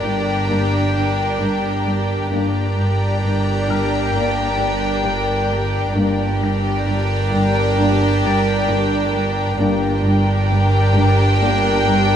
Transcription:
Already playing: G1 G2 D4 G4 A#4 D5 G5 A#5, impact
0.06 G2
0.49 G2 A#3 D4
0.96 G2
1.42 G2
1.87 G3
2.31 G1 G2 A#3 D4 G4 A#4 D5 G5 A#5
2.79 G2
3.24 G2
3.69 G2 F6
4.14 G2 A#3 D4
4.60 G2
5.05 G2
5.51 G3
5.94 G1 G2 A#3 D4 G4 A#4 D5 G5 A#5
6.43 G2 A#6
6.87 G2
7.33 G2
7.77 G2 A#3 D4
8.24 G2 A6
8.69 G2
9.15 G3
9.58 G1 G2 A#3 D4 G4 A#4 D5 G5 A#5
10.05 G2
10.51 G2
10.97 G2
11.42 G2 A#3 D4
11.88 G2

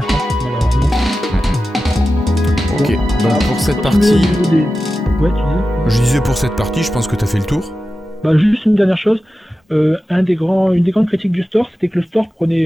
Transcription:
Already playing: G#3 D#4 F#4 G#4 B4
0.08 G#1 B5, snare
0.20 closed hi-hat, high bongo
0.22 high bongo
0.25 high bongo
0.27 kick, closed hi-hat, high bongo
0.40 closed hi-hat
0.61 B1, kick, closed hi-hat
0.71 closed hi-hat
0.82 kick, closed hi-hat
0.84 closed hi-hat
0.87 closed hi-hat
0.90 snare, closed hi-hat, high bongo, cabasa
0.95 snare, closed hi-hat, high bongo, cabasa
0.97 snare, high bongo, cabasa
1.02 snare, high bongo
1.06 snare
1.09 snare, high bongo
1.13 snare, closed hi-hat
1.23 snare, closed hi-hat, high bongo
1.34 F#1
1.44 D#1, snare, closed hi-hat
1.54 closed hi-hat, mid tom
1.65 closed hi-hat
1.75 snare, high bongo
1.85 D#2, snare, closed hi-hat, high bongo
1.88 closed hi-hat
1.91 closed hi-hat, high bongo
1.93 C#2 C#3 E3 G#3 B3 D#4, kick, closed hi-hat
1.96 B5, closed hi-hat, high bongo
2.01 high bongo
2.06 B3, closed hi-hat
2.16 G#3
2.27 E2 G#3, closed hi-hat
2.37 G#4, closed hi-hat
2.47 D#4, kick, closed hi-hat
2.58 F#3, kick, snare
2.68 G#3, closed hi-hat
2.78 G#3, closed hi-hat
2.89 B3, kick
2.99 G#1 G#3
3.09 G#1 G#4, closed hi-hat
3.20 G#3, closed hi-hat
3.30 D#4, closed hi-hat
3.35 closed hi-hat
3.40 C#2 F#3, snare, closed hi-hat
3.46 closed hi-hat
3.51 F#3
3.61 G#3, kick, closed hi-hat
3.72 B3, closed hi-hat
3.82 G#3
3.92 G#3, kick, closed hi-hat
4.02 G#4, closed hi-hat
4.13 D#4, kick, closed hi-hat
4.23 F#3, kick, snare
4.34 G#3, closed hi-hat
4.44 G#3, closed hi-hat
4.54 B3
4.65 G#3
4.75 G#4, closed hi-hat
4.78 closed hi-hat
4.80 closed hi-hat
4.83 G#3, closed hi-hat
4.85 closed hi-hat
4.88 closed hi-hat
4.91 closed hi-hat
4.93 D#4, closed hi-hat
4.96 closed hi-hat
5.06 G#1 G#3 D#4 F#4 A#4 B4, kick

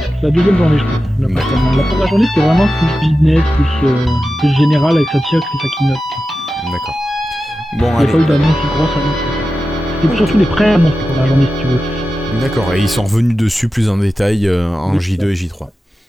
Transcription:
0.05 B1
0.37 B2 A3 D#4 F#4 A4 C#5
0.54 A1 B2 A3 D#4 F#4
0.87 D#4 F#4 A4 C#5
1.05 G#1
1.37 B2 A3 D#4 F#4 A4 C#5
1.41 C#6
1.45 D#4 F#4 A4 C#5
1.55 F#1 B2 A3 D#4 F#4 B5
1.73 C#6
1.86 A4 C#5
1.90 B5
1.95 D#4 F#4 A4 B4
2.04 A1 A#5
2.23 A5
2.36 A3 E4 G4 B4 C#5 F#5
2.55 B1 A3 E4 G4 C#5 A5
2.87 E4 G4 B4 C#5
3.04 C#2
3.37 A3 E4 G4 B4 C#5
3.45 E4 G4 B4 C#5
3.54 D2 A3 E4 G4 C#5
3.87 B4 C#5, muted upright bass stroke
3.95 E4 G4 B4 C#5
4.05 E2 B5
4.24 D6
4.39 G5
4.56 B5
4.74 B5
4.91 D6
5.08 G5
5.25 B5
5.43 B5
5.60 D6
5.77 G5
5.95 B5
6.12 B5
6.30 D6
6.49 G5
6.67 B5
6.86 G#5
7.79 F2 F3 A3 D#4 G4
8.19 A4 C5
8.30 D#4 G4 A4 C5
8.40 E1 E3 D4 F#4 G#4 C#5 B5

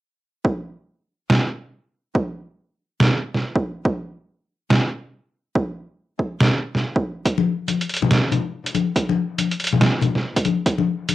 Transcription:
0.45 kick
1.30 snare
2.15 kick
3.00 snare
3.34 snare
3.56 kick
3.85 kick
4.70 snare
5.55 kick
6.19 kick
6.41 snare
6.75 snare
6.96 kick
7.26 kick, closed hi-hat
7.38 high conga
7.68 closed hi-hat, high conga
7.81 closed hi-hat
7.89 closed hi-hat
7.94 closed hi-hat
7.97 closed hi-hat
8.02 high conga, low conga
8.11 snare, closed hi-hat
8.32 closed hi-hat, high conga, low conga
8.66 closed hi-hat
8.75 closed hi-hat, high conga
8.96 kick, closed hi-hat
9.09 high conga
9.38 closed hi-hat, high conga
9.51 closed hi-hat
9.60 closed hi-hat
9.64 closed hi-hat
9.67 closed hi-hat
9.73 high conga, low conga
9.81 snare, closed hi-hat
10.01 closed hi-hat, high conga, low conga
10.15 snare
10.36 kick, closed hi-hat
10.45 closed hi-hat, high conga
10.66 kick, closed hi-hat
10.78 high conga
11.09 closed hi-hat, high conga

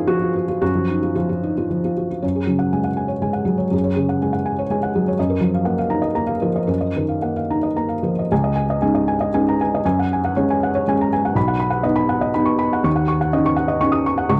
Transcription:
Already playing: F#2 F3 D#4 F4 G#4 A#4 B4
0.07 F3 F#4
0.22 F4
0.36 F#4
0.48 F4
0.62 F#2 F#4
0.75 F3
0.90 D#4
1.02 F4
1.15 F3 F4
1.29 F4
1.43 D#4
1.58 F4
1.70 F3
1.85 F4
1.97 F#4
2.11 F4
2.22 F#2 C#5
2.35 G#4
2.47 C#3 F#3
2.59 F#5
2.73 G#3 G#5
2.84 F#5
2.97 G#5
3.08 C#5
3.22 G#3 G#5
3.33 F#5
3.45 F#3 G#4
3.58 C#5
3.71 F#2 G#4
3.84 C#5
3.96 C#3 G#4
4.09 F#5
4.22 G#3 G#5
4.33 F#5
4.46 G#5
4.59 C#5
4.70 G#3 G#5
4.83 F#5
4.95 F#3 G#4
5.08 C#5
5.19 F#2 D#5
5.30 A#4
5.41 F3 F#3
5.54 F5
5.65 A#3 F#5
5.79 F5
5.90 D#4 A#5
6.02 D#5
6.15 A#3 A#5
6.27 F5
6.42 F3 A#4
6.56 D#5
6.67 F#2 A#4
6.81 D#5
6.96 D#3 A#4
7.09 F5
7.22 A#3 F#5
7.36 F5
7.50 D#4 A#5
7.63 D#5
7.76 A#3 A#5
7.89 F5
8.03 F3 A#4
8.19 D#5
8.32 C#2 G#5
8.44 D#5
8.56 G#5
8.70 D#5
8.82 G#3 C#4 D#4 G#5
8.95 D#5
9.08 G#5
9.21 D#5
9.34 G#3 C#4 D#4 G#5
9.49 A#5
9.61 G#5
9.75 D#5
9.85 F#2 G#5
9.99 F#5
10.13 G#5
10.25 F#5
10.36 G#3 C#4 C#5
10.50 G#5
10.63 F#5
10.75 C#5
10.88 G#3 C#4 G#5
11.01 A#5
11.13 G#5
11.25 F#5
11.35 B1 B5
11.48 F#5
11.60 B5
11.70 F#5
11.83 B3 D#4 D#5
11.96 B5
12.09 F#5
12.21 D#5
12.34 B3 D#4 B5
12.45 C#6
12.59 B5
12.73 F#5
12.84 D#2 C#6
12.96 F#5
13.08 C#6
13.21 F#5
13.33 C#4 D#4 D#5
13.46 C#6
13.56 F#5
13.68 D#5
13.81 C#4 D#4 C#6
13.92 D#6
14.06 C#6
14.18 F#5
14.29 C#2 C#6

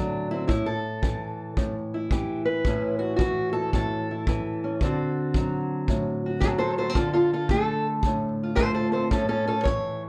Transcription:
Already playing: A2 D3 F#3 C4 D4 A4
0.31 C4 E4
0.48 A2 E4, kick
0.66 A4
1.02 E3, kick
1.57 A2, kick
1.94 E4
2.11 E3 G4, kick
2.45 B4
2.65 A2 C#4 E4, kick
2.99 F#4
3.16 E3 F#4, kick
3.53 A4
3.73 A2 A4, kick
4.11 E4
4.27 E3, kick
4.64 C#4
4.81 D3 C4 F#4 A4, kick
5.34 F#3, kick
5.88 A2, kick
6.26 F#4
6.40 F#3 A4 C5, kick
6.58 A4 C5
6.78 A3 A4 C5
6.89 C4
6.95 D3 F4 A4, kick
7.13 F4 A4
7.33 F4 A4
7.49 A3 A4, kick
8.03 A2, kick
8.43 F4
8.55 A3 A4 C5, kick
8.75 A4 C5
8.92 C4 A4 C5
9.11 A2 C#4 A4, kick
9.29 C#4 A4
9.47 C#4 A4
9.64 E3 C#5, kick

